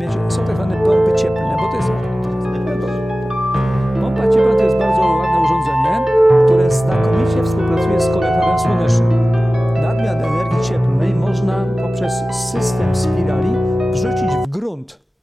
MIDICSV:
0, 0, Header, 1, 2, 480
1, 0, Start_track
1, 0, Key_signature, 0, "minor"
1, 0, Tempo, 870827
1, 21, Time_signature, 4, 2, 24, 8
1, 1940, Tempo, 857143
1, 3847, Key_signature, 1, "minor"
1, 5300, Tempo, 970874
1, 5780, Tempo, 1029160
1, 6740, Tempo, 988468
1, 7664, End_track
2, 0, Start_track
2, 0, Title_t, "Harp"
2, 0, Program_c, 0, 46
2, 0, Note_on_c, 0, 76, 44
2, 37, Note_on_c, 0, 33, 66
2, 161, Note_on_c, 0, 40, 45
2, 281, Note_on_c, 0, 64, 50
2, 404, Note_on_c, 0, 69, 56
2, 506, Note_on_c, 0, 72, 58
2, 623, Note_off_c, 0, 76, 0
2, 629, Note_on_c, 0, 76, 54
2, 748, Note_on_c, 0, 81, 60
2, 872, Note_on_c, 0, 84, 82
2, 987, Note_on_c, 0, 35, 70
2, 1005, Note_off_c, 0, 72, 0
2, 1007, Note_off_c, 0, 76, 0
2, 1007, Note_off_c, 0, 81, 0
2, 1009, Note_off_c, 0, 84, 0
2, 1014, Note_off_c, 0, 64, 0
2, 1015, Note_off_c, 0, 33, 0
2, 1015, Note_off_c, 0, 40, 0
2, 1015, Note_off_c, 0, 69, 0
2, 1118, Note_on_c, 0, 47, 58
2, 1237, Note_on_c, 0, 62, 55
2, 1349, Note_on_c, 0, 68, 61
2, 1470, Note_on_c, 0, 74, 64
2, 1576, Note_off_c, 0, 68, 0
2, 1583, Note_on_c, 0, 68, 62
2, 1704, Note_on_c, 0, 80, 68
2, 1820, Note_on_c, 0, 86, 97
2, 1952, Note_on_c, 0, 36, 85
2, 1958, Note_off_c, 0, 35, 0
2, 1958, Note_off_c, 0, 86, 0
2, 1959, Note_off_c, 0, 68, 0
2, 1960, Note_off_c, 0, 80, 0
2, 1962, Note_off_c, 0, 74, 0
2, 1965, Note_off_c, 0, 47, 0
2, 1965, Note_off_c, 0, 62, 0
2, 2060, Note_on_c, 0, 48, 61
2, 2181, Note_on_c, 0, 64, 67
2, 2298, Note_on_c, 0, 69, 70
2, 2425, Note_on_c, 0, 72, 77
2, 2542, Note_on_c, 0, 76, 77
2, 2662, Note_on_c, 0, 81, 86
2, 2782, Note_on_c, 0, 84, 102
2, 2894, Note_off_c, 0, 81, 0
2, 2900, Note_on_c, 0, 81, 84
2, 3007, Note_off_c, 0, 84, 0
2, 3014, Note_on_c, 0, 84, 88
2, 3129, Note_off_c, 0, 81, 0
2, 3136, Note_on_c, 0, 81, 85
2, 3236, Note_off_c, 0, 72, 0
2, 3242, Note_on_c, 0, 72, 83
2, 3360, Note_off_c, 0, 69, 0
2, 3366, Note_on_c, 0, 69, 83
2, 3486, Note_off_c, 0, 48, 0
2, 3493, Note_on_c, 0, 48, 75
2, 3601, Note_off_c, 0, 64, 0
2, 3608, Note_on_c, 0, 64, 77
2, 3715, Note_off_c, 0, 48, 0
2, 3722, Note_on_c, 0, 48, 74
2, 3839, Note_on_c, 0, 33, 102
2, 3863, Note_off_c, 0, 48, 0
2, 3872, Note_off_c, 0, 36, 0
2, 3962, Note_on_c, 0, 40, 69
2, 4078, Note_off_c, 0, 64, 0
2, 4085, Note_on_c, 0, 64, 71
2, 4219, Note_on_c, 0, 66, 77
2, 4313, Note_off_c, 0, 72, 0
2, 4320, Note_on_c, 0, 72, 80
2, 4441, Note_off_c, 0, 76, 0
2, 4448, Note_on_c, 0, 76, 72
2, 4571, Note_on_c, 0, 78, 84
2, 4679, Note_off_c, 0, 84, 0
2, 4685, Note_on_c, 0, 84, 102
2, 4811, Note_on_c, 0, 34, 85
2, 4822, Note_off_c, 0, 33, 0
2, 4822, Note_off_c, 0, 69, 0
2, 4823, Note_off_c, 0, 40, 0
2, 4823, Note_off_c, 0, 72, 0
2, 4825, Note_off_c, 0, 84, 0
2, 4826, Note_off_c, 0, 81, 0
2, 4828, Note_off_c, 0, 78, 0
2, 4832, Note_off_c, 0, 66, 0
2, 4934, Note_on_c, 0, 46, 73
2, 5059, Note_off_c, 0, 64, 0
2, 5066, Note_on_c, 0, 64, 72
2, 5196, Note_on_c, 0, 67, 68
2, 5310, Note_on_c, 0, 73, 71
2, 5410, Note_off_c, 0, 76, 0
2, 5416, Note_on_c, 0, 76, 65
2, 5532, Note_on_c, 0, 79, 72
2, 5654, Note_on_c, 0, 85, 88
2, 5787, Note_on_c, 0, 35, 73
2, 5799, Note_off_c, 0, 85, 0
2, 5801, Note_off_c, 0, 34, 0
2, 5802, Note_off_c, 0, 46, 0
2, 5804, Note_off_c, 0, 73, 0
2, 5904, Note_on_c, 0, 47, 53
2, 6018, Note_off_c, 0, 64, 0
2, 6023, Note_on_c, 0, 64, 55
2, 6135, Note_off_c, 0, 67, 0
2, 6141, Note_on_c, 0, 67, 61
2, 6257, Note_on_c, 0, 71, 60
2, 6374, Note_off_c, 0, 76, 0
2, 6379, Note_on_c, 0, 76, 56
2, 6493, Note_off_c, 0, 79, 0
2, 6499, Note_on_c, 0, 79, 67
2, 6620, Note_on_c, 0, 83, 74
2, 6737, Note_off_c, 0, 35, 0
2, 6742, Note_on_c, 0, 35, 71
2, 6757, Note_off_c, 0, 76, 0
2, 6757, Note_off_c, 0, 79, 0
2, 6759, Note_off_c, 0, 67, 0
2, 6760, Note_off_c, 0, 64, 0
2, 6761, Note_off_c, 0, 47, 0
2, 6862, Note_on_c, 0, 42, 54
2, 6974, Note_on_c, 0, 63, 54
2, 7097, Note_on_c, 0, 66, 62
2, 7214, Note_off_c, 0, 71, 0
2, 7220, Note_on_c, 0, 71, 61
2, 7346, Note_on_c, 0, 75, 56
2, 7470, Note_on_c, 0, 78, 65
2, 7576, Note_off_c, 0, 83, 0
2, 7581, Note_on_c, 0, 83, 84
2, 7664, Note_off_c, 0, 35, 0
2, 7664, Note_off_c, 0, 42, 0
2, 7664, Note_off_c, 0, 63, 0
2, 7664, Note_off_c, 0, 66, 0
2, 7664, Note_off_c, 0, 71, 0
2, 7664, Note_off_c, 0, 75, 0
2, 7664, Note_off_c, 0, 78, 0
2, 7664, Note_off_c, 0, 83, 0
2, 7664, End_track
0, 0, End_of_file